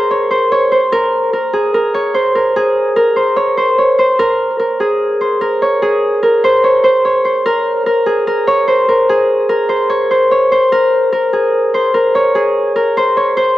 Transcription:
0.00 1.53 G#4 medium
0.00 0.92 A#4 medium
0.00 0.17 C5 medium
0.11 0.37 C#5 medium
0.31 0.58 C5 medium
0.52 0.78 C#5 medium
0.72 2.00 C5 medium
0.92 1.33 A#4 loud
1.33 1.74 A#4 medium
1.53 2.56 G#4 medium
1.74 2.35 A#4 medium
1.94 2.20 C#5 medium
2.14 3.16 C5 medium
2.35 2.96 A#4 medium
2.56 4.80 G#4 medium
2.96 4.19 A#4 medium
3.16 3.43 C5 medium
3.37 3.63 C#5 medium
3.57 3.84 C5 medium
3.78 4.05 C#5 medium
3.99 5.20 C5 medium
4.19 4.59 A#4 loud
4.59 5.41 A#4 medium
4.80 5.82 G#4 medium
5.21 5.68 C5 medium
5.41 6.22 A#4 medium
5.62 6.50 C#5 medium
5.82 8.06 G#4 medium
6.23 7.45 A#4 medium
6.44 6.70 C5 medium
6.64 6.90 C#5 medium
6.84 7.11 C5 medium
7.05 7.31 C#5 medium
7.25 8.53 C5 medium
7.46 7.86 A#4 loud
7.86 8.27 A#4 medium
8.06 9.09 G#4 medium
8.27 8.88 A#4 medium
8.47 8.74 C#5 medium
8.68 9.69 C5 medium
8.89 9.49 A#4 medium
9.09 11.33 G#4 medium
9.49 10.72 A#4 medium
9.69 9.96 C5 medium
9.90 10.17 C#5 medium
10.11 10.37 C5 medium
10.31 10.58 C#5 medium
10.52 11.74 C5 medium
10.72 11.12 A#4 loud
11.13 11.94 A#4 medium
11.33 12.35 G#4 medium
11.74 12.21 C5 medium
11.94 12.75 A#4 medium
12.15 13.03 C#5 medium
12.35 13.57 G#4 medium
12.76 13.57 A#4 medium
12.97 13.23 C5 medium
13.17 13.43 C#5 medium
13.37 13.57 C5 medium

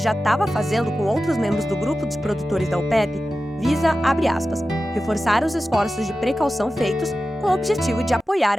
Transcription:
0.00 1.48 G2 medium
0.00 0.46 D3 medium
0.00 0.82 B3 soft
0.00 0.46 D4 medium
0.47 2.21 D3 medium
0.47 1.51 F#4 loud
0.84 1.48 B3 medium
1.16 1.52 E4 medium
1.51 3.65 D2 medium
1.51 2.59 D4 medium
2.22 2.56 D3 soft
2.58 2.94 D3 medium
2.58 3.31 D4 medium
2.96 3.66 D3 medium
3.31 3.61 F#4 soft
3.65 5.69 E2 medium
3.65 4.69 E3 soft
3.65 4.01 G3 soft
3.65 5.70 B3 soft
3.65 4.69 E4 loud
4.02 5.74 G3 soft
4.70 5.69 E3 medium
4.70 5.73 G4 loud
5.73 7.78 D2 medium
5.73 6.76 F#4 loud
6.08 7.45 A3 medium
6.76 7.78 D3 medium
6.76 7.78 F#4 medium
7.12 7.75 D4 medium
7.46 7.75 A3 medium
7.78 8.21 E2 medium
7.78 8.21 E4 loud
8.12 8.21 G3 medium

